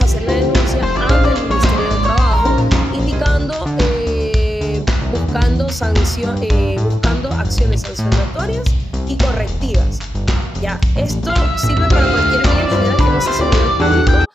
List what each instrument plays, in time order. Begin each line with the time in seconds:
Already playing: string machine D3 F3 C4 G4 E5
0.01 muted clean electric guitar stroke, kick, closed hi-hat
0.14 muted clean electric guitar stroke, closed hi-hat
0.28 analog synth bass D2, fm electric piano E4 F4 G4 C5, closed hi-hat
0.41 muted clean electric guitar stroke, closed hi-hat
0.54 clean electric guitar F4 G4 C5 E5, kick, snare, clap
0.68 analog synth bass C2, muted clean electric guitar stroke, closed hi-hat
0.82 analog synth bass F1, lead electric guitar C5, muted clean electric guitar stroke, open hi-hat
0.95 analog synth bass G1, clean electric guitar F4 G4 C5 E5, lead electric guitar D5, closed hi-hat
1.08 analog synth bass A#1, string machine G#3 A#3 C#4, clean electric guitar C#4 G#4 C5 D#5, fm electric piano C#4 D#4 G#4 C5, lead electric guitar F5, kick, closed hi-hat
1.22 lead electric guitar D5, muted clean electric guitar stroke, closed hi-hat
1.36 clean electric guitar C#4 G#4 C5 D#5, clap, closed hi-hat
1.50 analog synth bass A#1, clean electric guitar C#4 G#4 C5 F5, lead electric guitar C#5, closed hi-hat
1.64 lead electric guitar C5, kick, snare, clap
1.76 clean electric guitar C#4 G#4 C5 D#5, lead electric guitar D5, closed hi-hat
1.90 analog synth bass G#1, muted clean electric guitar stroke, closed hi-hat
2.04 lead electric guitar C#5, muted clean electric guitar stroke, closed hi-hat
2.17 lead electric guitar C5, muted clean electric guitar stroke, kick, closed hi-hat
2.30 analog synth bass A#1, lead electric guitar A#4, muted clean electric guitar stroke, closed hi-hat
2.45 analog synth bass A#1, fm electric piano C#4 D#4 G#4 C5, closed hi-hat
2.58 analog synth bass A#2, muted clean electric guitar stroke, closed hi-hat
2.71 analog synth bass F2, clean electric guitar C#4 G#4 C5 D#5, kick, snare, clap
2.85 muted clean electric guitar stroke, closed hi-hat
2.98 analog synth bass A#1, muted clean electric guitar stroke, open hi-hat
3.11 analog synth bass C2, clean electric guitar C#4 G#4 C5 D#5, closed hi-hat
3.26 analog synth bass D2, kick, closed hi-hat
3.40 closed hi-hat
3.53 clap, closed hi-hat
3.66 analog synth bass D3, closed hi-hat
3.80 kick, snare, clap
3.93 closed hi-hat
4.07 analog synth bass D2, closed hi-hat
4.20 closed hi-hat
4.34 kick, closed hi-hat
4.61 analog synth bass D2, closed hi-hat
4.74 closed hi-hat
4.88 kick, snare, clap
5.01 analog synth bass C2, closed hi-hat
5.14 analog synth bass E2, closed hi-hat
5.28 analog synth bass D2, closed hi-hat
5.42 analog synth bass E2, kick, closed hi-hat
5.56 closed hi-hat
5.69 clap, closed hi-hat
5.82 analog synth bass E2, closed hi-hat
5.96 kick, snare, clap
6.23 analog synth bass G2, closed hi-hat
6.37 closed hi-hat
6.50 analog synth bass G2, kick, closed hi-hat
6.77 analog synth bass A2, closed hi-hat
6.90 closed hi-hat
7.04 analog synth bass E3, kick, snare, clap
7.31 analog synth bass E2, closed hi-hat
7.44 analog synth bass G1, closed hi-hat
7.58 analog synth bass A1, kick, closed hi-hat
7.85 clap, closed hi-hat
7.99 analog synth bass A2, closed hi-hat
8.12 kick, snare, clap
8.39 analog synth bass C2, closed hi-hat
8.53 closed hi-hat
8.66 kick, closed hi-hat
8.80 closed hi-hat
8.93 analog synth bass C2, closed hi-hat
9.07 closed hi-hat
9.20 kick, snare, clap
9.33 analog synth bass A1
9.47 analog synth bass E1, closed hi-hat
9.60 analog synth bass F#1, closed hi-hat
9.74 analog synth bass G1, kick, closed hi-hat
10.01 clap, closed hi-hat
10.15 analog synth bass G1, closed hi-hat
10.28 kick, snare, clap
10.42 closed hi-hat
10.55 analog synth bass F1, closed hi-hat
10.69 closed hi-hat
10.83 kick, closed hi-hat
10.96 analog synth bass A1
11.10 analog synth bass A1, closed hi-hat
11.23 analog synth bass A#1, closed hi-hat
11.30 lead electric guitar F5
11.36 analog synth bass D2, lead electric guitar E5, kick, snare, clap
11.63 analog synth bass A#1, mid tom
11.77 analog synth bass C2, floor tom
11.90 analog synth bass D2, fm electric piano D4 F4 G4 C5, lead electric guitar F5, muted clean electric guitar stroke, kick, crash
12.03 clean electric guitar F4 G4 C5 E5, closed hi-hat
12.17 analog synth bass D2, clean electric guitar F4 G4 C5 E5, closed hi-hat
12.30 muted clean electric guitar stroke, closed hi-hat
12.44 analog synth bass F2, lead electric guitar D5, muted clean electric guitar stroke, kick, snare, clap
12.58 clean electric guitar F4 G4 C5 E5, closed hi-hat
12.71 analog synth bass G2, fm electric piano E4 F4 G4 C5, clean electric guitar F4 G4 C5 E5, closed hi-hat
12.85 muted clean electric guitar stroke, closed hi-hat
12.98 analog synth bass D3, lead electric guitar B4, muted clean electric guitar stroke, kick, closed hi-hat
13.12 clean electric guitar F4 G4 C5 E5
13.25 clean electric guitar F4 G4 C5 E5, lead electric guitar C5, closed hi-hat
13.39 analog synth bass D2, fm electric piano E4 F4 G4 B4, lead electric guitar D5, muted clean electric guitar stroke, closed hi-hat
13.46 fm electric piano C5
13.52 kick, snare, clap
13.65 muted clean electric guitar stroke, closed hi-hat
13.79 analog synth bass E2, clean electric guitar G3 D4 F#4 A4, fm electric piano D4 F#4 G4 G#4, lead electric guitar F#5, open hi-hat
13.87 fm electric piano A4
13.93 muted clean electric guitar stroke, closed hi-hat
14.07 analog synth bass E2, lead electric guitar G5, muted clean electric guitar stroke, kick, closed hi-hat
14.20 clean electric guitar G3 D4 F#4 A4, closed hi-hat